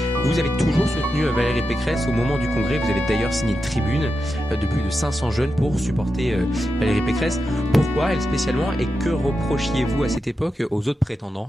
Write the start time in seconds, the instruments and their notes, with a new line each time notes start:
Already playing: felt piano B1 B3 F#4 D6 E6, sub bass B1, cello F#3, ambient pad B3 B4 F#5, violin B4
0.15 felt piano B1 D6, cello G3, ambient pad G5
0.45 felt piano B3
0.73 cello A3, felt piano G4, violin D5
1.03 felt piano B3 C#6
1.33 cello G3, felt piano G4 B5, violin D5
1.65 felt piano B3
1.92 sub bass A1, felt piano A1 E5, cello B3, ambient pad C#4 E5, violin C#5
2.24 felt piano B3
2.54 felt piano E4
2.82 felt piano B3 A5
3.13 felt piano E4 G5
3.46 felt piano B3
3.75 sub bass D2, felt piano D2 G5, cello A3, ambient pad D4 A4 D5, violin D5
4.07 felt piano A3
4.38 cello A3, felt piano D4 F#5, violin D5
4.69 felt piano A3
5.01 felt piano D4
5.31 felt piano A3
5.62 sub bass B1, felt piano B1, cello F#3, ambient pad D4 B4 D5
5.83 felt piano B3
6.04 felt piano D4
6.25 felt piano B3, violin D4
6.46 felt piano C#4
6.56 cello B3, violin E4
6.66 felt piano B3
6.86 felt piano D4, violin F#4
7.07 felt piano B3
7.17 violin E4
7.28 felt piano D5
7.48 felt piano B1, cello A3, violin D4
7.68 felt piano B3
7.77 violin F#4
7.89 felt piano D4
8.08 cello G3, felt piano B3
8.27 felt piano C#4
8.47 felt piano B3
8.66 felt piano D4, violin E4
8.86 felt piano B3
8.96 violin D4
9.06 felt piano D5
9.26 felt piano A1, sub bass A1, cello A3, violin C#4, ambient pad C#5 E5
9.45 felt piano B3
9.65 felt piano E4
9.84 felt piano B3, violin E4
10.03 felt piano C#4
10.14 violin D4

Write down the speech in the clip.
Vous avez toujours soutenu euh, Valérie Pécresse au moment du congrès. Vous avez d'ailleurs signé une tribune de plus de 500 jeunes pour supporter Valérie Pécresse. Pourquoi elle spécialement et que reprochiez-vous à cette époque aux autres prétendants?